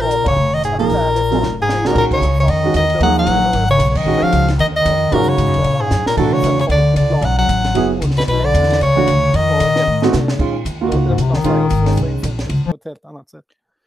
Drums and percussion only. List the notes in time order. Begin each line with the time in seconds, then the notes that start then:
0.11 closed hi-hat
0.26 kick, ride
0.64 closed hi-hat
0.79 open hi-hat
0.90 open hi-hat
1.16 closed hi-hat
1.32 open hi-hat
1.43 snare
1.69 snare
1.85 snare
1.95 kick, crash
2.11 kick, crash
2.22 hi-hat pedal
2.48 ride
2.74 hi-hat pedal, ride
2.90 ride
3.00 ride
3.27 hi-hat pedal, ride
3.53 ride
3.80 hi-hat pedal, ride
3.95 kick, crash
4.32 hi-hat pedal, ride
4.48 snare, ride
4.59 ride
4.86 hi-hat pedal, ride
5.12 ride
5.38 hi-hat pedal, ride
5.54 ride
5.64 ride
5.91 snare, hi-hat pedal
6.06 snare
6.17 kick, crash
6.44 hi-hat pedal, ride
6.59 ride
6.70 ride
6.96 hi-hat pedal, ride
7.22 ride
7.49 hi-hat pedal, ride
7.64 snare, ride
7.75 ride
8.02 hi-hat pedal, ride
8.11 snare
8.17 snare, ride
8.28 ride
8.55 hi-hat pedal, ride
8.63 snare
8.70 snare, ride
8.81 ride
9.07 hi-hat pedal, ride
9.34 ride
9.60 hi-hat pedal, ride
9.76 snare
10.02 snare
10.13 snare, hi-hat pedal
10.28 snare
10.39 kick, crash
10.66 hi-hat pedal, ride
10.92 ride
11.18 hi-hat pedal, ride
11.33 snare
11.44 ride
11.70 hi-hat pedal, ride
11.86 snare, ride
11.97 ride
12.23 hi-hat pedal, ride
12.39 snare, ride
12.50 ride